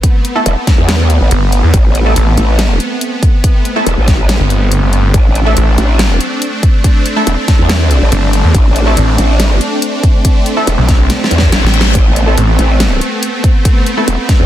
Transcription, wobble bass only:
0.46 E1
0.78 E2
1.21 A1
1.74 A1
2.37 A1
3.86 E1
3.97 A1
5.14 A1
5.78 A1
7.27 E1
7.59 E2
8.01 A1
8.55 A1
9.18 A1
10.67 E1
11.31 E2
11.52 A1
11.95 A1
12.59 A1
14.08 E1
14.40 E2

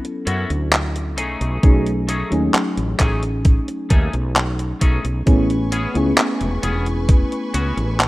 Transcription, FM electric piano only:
Already playing: F#3 B3 C#4 E4 A4
1.63 F#3 A3 C#4 D#4 G#4
2.30 F#3 A3 C#4 D#4 G#4
5.26 A3 B3 C#4 E4 G#4
5.94 A3 B3 C#4 E4 G#4

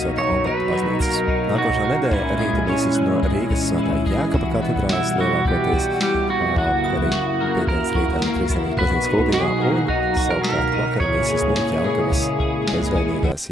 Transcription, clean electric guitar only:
Already playing: B2 F#3 A#3 D#4
0.45 D#4
0.72 F#3
1.00 A#3
1.28 D#4
1.56 F#3
1.83 A#3
2.11 A#2 C#4
2.39 G#3
2.67 C#4
2.94 E3
3.23 G#3
3.50 C#4
3.78 E3
4.06 G#3
4.34 E3 F#4
4.62 B3
4.89 F#4
5.17 G3
5.45 B3
5.73 F#4
6.01 G3
6.29 B3
6.57 F#2 F#4
6.85 E4
7.12 F#4
7.41 A#3
7.68 E4
7.95 F#4
8.23 A#3
8.51 E4
8.78 B2 F#4
9.06 D#4
9.34 F#4
9.62 A#3
9.89 D#4
10.17 F#4
10.45 A#3
10.73 D#4
11.01 A#2 G#4
11.29 C#4
11.56 G#4
11.84 G#3
12.12 C#4
12.40 G#4
12.68 G#3
12.95 C#4
13.24 E3 F#4

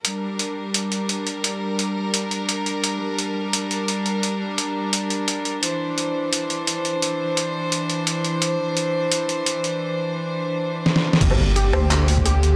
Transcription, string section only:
0.05 G3 D4 A#4
5.63 E3 C5
11.21 D3 A#3 G4

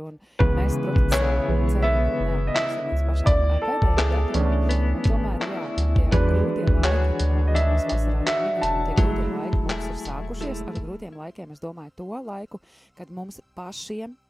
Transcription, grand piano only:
0.40 E3 G#3 B3 B4
1.11 C#5
1.48 E3 G#3 B3
1.82 E5
2.47 D#5
2.54 E5
3.26 D5
3.62 A4
3.97 G#4
4.34 E3 A3 C#4 D4
6.12 F#3 G#3 D4 B4
6.83 C#5
7.47 D#5
7.55 E5
8.26 E5
8.62 A5
8.98 G#3 A3 E4
10.41 G#3 A3 E4

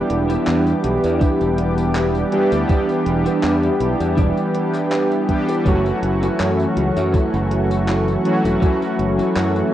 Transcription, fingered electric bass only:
0.10 E1
0.47 E2
0.84 B1
1.04 E2
1.21 muted fingered electric bass stroke
1.41 E1
2.52 D2
3.06 E1
3.26 muted fingered electric bass stroke
3.43 E2
3.80 B1
4.00 E2
4.18 E1
5.66 F#1
6.03 F#1
6.40 F#2
6.77 C#2
6.97 F#2
7.14 muted fingered electric bass stroke
7.34 F#1
8.45 E1
8.99 F#1
9.19 muted fingered electric bass stroke
9.36 F#2

